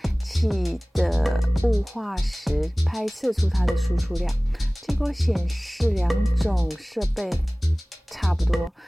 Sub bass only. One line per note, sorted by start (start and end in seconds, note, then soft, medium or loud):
0.04 0.15 D#1 medium
0.34 0.45 D#2 loud
0.95 1.06 D#2 medium
1.11 1.79 A#1 medium
2.16 2.27 D#1 medium
2.47 2.58 D#1 medium
2.76 2.88 D#2 loud
3.37 3.48 D#2 loud
3.52 4.06 A#1 medium
4.14 4.51 D#1 loud
4.59 4.70 D#1 loud
4.89 5.00 D#1 medium
5.19 5.30 D#2 medium
5.80 5.91 D#2 medium
5.96 6.64 A#1 medium
7.01 7.12 D#1 loud
7.32 7.43 D#1 medium
7.62 7.73 D#2 loud
8.22 8.33 D#2 medium
8.39 8.67 A#1 medium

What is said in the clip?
器的雾化时拍摄出它的输出量，结果显示两种设备。差不多，